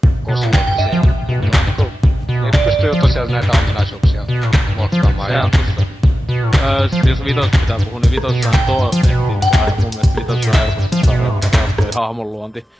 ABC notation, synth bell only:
X:1
M:4/4
L:1/16
Q:"Swing 16ths" 1/4=120
K:Gmix
V:1 name="Synth bell"
z4 g g e2 z8 | z4 d d z8 z2 | z16 | z16 |
z4 g g z4 z g2 z3 | z4 e4 z8 |]